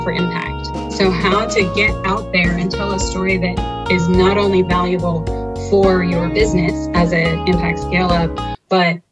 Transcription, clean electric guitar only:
0, 0, Header, 1, 2, 480
1, 0, Start_track
1, 0, Tempo, 565504
1, 1595, Time_signature, 4, 2, 24, 8
1, 7256, End_track
2, 0, Start_track
2, 0, Title_t, "Clean electric guitar"
2, 0, Program_c, 0, 27
2, 0, Note_on_c, 0, 70, 74
2, 149, Note_off_c, 0, 70, 0
2, 159, Note_on_c, 0, 70, 78
2, 1117, Note_off_c, 0, 70, 0
2, 1120, Note_on_c, 0, 75, 83
2, 1341, Note_off_c, 0, 75, 0
2, 1356, Note_on_c, 0, 73, 83
2, 2320, Note_off_c, 0, 73, 0
2, 2324, Note_on_c, 0, 70, 80
2, 2766, Note_off_c, 0, 70, 0
2, 3038, Note_on_c, 0, 68, 80
2, 3274, Note_off_c, 0, 68, 0
2, 3277, Note_on_c, 0, 70, 91
2, 4202, Note_off_c, 0, 70, 0
2, 4956, Note_on_c, 0, 61, 68
2, 5197, Note_on_c, 0, 63, 72
2, 5202, Note_off_c, 0, 61, 0
2, 6159, Note_on_c, 0, 68, 84
2, 6184, Note_off_c, 0, 63, 0
2, 6842, Note_off_c, 0, 68, 0
2, 7114, Note_on_c, 0, 68, 78
2, 7256, Note_off_c, 0, 68, 0
2, 7256, End_track
0, 0, End_of_file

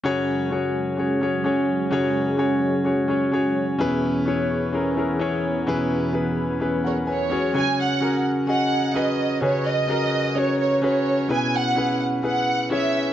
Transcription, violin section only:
0, 0, Header, 1, 2, 480
1, 0, Start_track
1, 0, Tempo, 468823
1, 46, Time_signature, 4, 2, 24, 8
1, 13434, End_track
2, 0, Start_track
2, 0, Title_t, "Violin section"
2, 0, Program_c, 0, 48
2, 7029, Note_on_c, 0, 73, 60
2, 7132, Note_off_c, 0, 73, 0
2, 7266, Note_on_c, 0, 73, 71
2, 7703, Note_off_c, 0, 73, 0
2, 7744, Note_on_c, 0, 80, 87
2, 7975, Note_off_c, 0, 80, 0
2, 7986, Note_on_c, 0, 78, 73
2, 8423, Note_off_c, 0, 78, 0
2, 8695, Note_on_c, 0, 78, 79
2, 9137, Note_off_c, 0, 78, 0
2, 9171, Note_on_c, 0, 75, 73
2, 9648, Note_off_c, 0, 75, 0
2, 9658, Note_on_c, 0, 73, 79
2, 9876, Note_off_c, 0, 73, 0
2, 9892, Note_on_c, 0, 75, 82
2, 10609, Note_off_c, 0, 75, 0
2, 10616, Note_on_c, 0, 73, 80
2, 10839, Note_off_c, 0, 73, 0
2, 10851, Note_on_c, 0, 73, 75
2, 11072, Note_off_c, 0, 73, 0
2, 11100, Note_on_c, 0, 73, 76
2, 11540, Note_off_c, 0, 73, 0
2, 11585, Note_on_c, 0, 80, 84
2, 11815, Note_off_c, 0, 80, 0
2, 11827, Note_on_c, 0, 78, 87
2, 12297, Note_off_c, 0, 78, 0
2, 12551, Note_on_c, 0, 78, 74
2, 12986, Note_off_c, 0, 78, 0
2, 13030, Note_on_c, 0, 76, 72
2, 13434, Note_off_c, 0, 76, 0
2, 13434, End_track
0, 0, End_of_file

